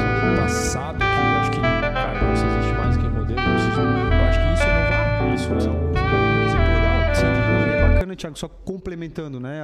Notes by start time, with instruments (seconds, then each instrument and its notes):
Already playing: upright bass A1, tenor saxophone B3
0.23 grand piano F#3 B3 E4 A4
0.35 upright bass E1
0.66 upright bass E2
0.98 upright bass A1, tenor saxophone G4
1.16 grand piano D3 G3 C4 F#5
1.59 upright bass E1
1.63 tenor saxophone E4
1.82 tenor saxophone D4
1.96 tenor saxophone C4
2.15 tenor saxophone B3
2.21 upright bass A1, grand piano E3 A3 D4 G4
2.84 upright bass E1
3.37 tenor saxophone G4
3.46 upright bass A1, grand piano F#3 B3 E4 A4
3.75 grand piano D3 G3 C4 F#4, tenor saxophone A4
3.84 tenor saxophone G4
3.96 tenor saxophone F#4
4.03 tenor saxophone G4
4.07 upright bass E1, tenor saxophone E4
4.60 tenor saxophone D4
4.70 upright bass A1
4.91 tenor saxophone D4
5.20 grand piano D3 G3 C4 F#4
5.32 upright bass E2
5.51 grand piano E3 A3 D4 A4
5.93 upright bass A1, tenor saxophone G4
6.11 grand piano E3 A3 D4 G4
6.55 upright bass E1, tenor saxophone E4
7.08 tenor saxophone D4
7.16 upright bass A1, grand piano G3 C4 F#4 B4
7.47 grand piano F#3 B3 E4 A4
7.66 muted upright bass stroke
7.78 upright bass E1